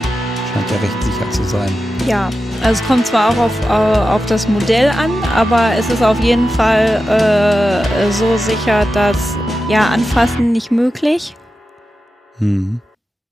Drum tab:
CC |----------------|----------------|----------------|--------------x-|
RD |x-x-x-x-x-x-x-x-|x-x-x-x-x-x-x-x-|x-x-x-x-x-x-x-x-|x-x-x-x---------|
SD |----o-------o--o|-o--o-------o---|----o-------o--o|-o--o---o-o-oo--|
BD |o-----o-o-------|o-----o-o-------|o-----o-o-------|o-----o-o-----o-|

CC |----------------|
RD |----------------|
SD |----------------|
BD |----------------|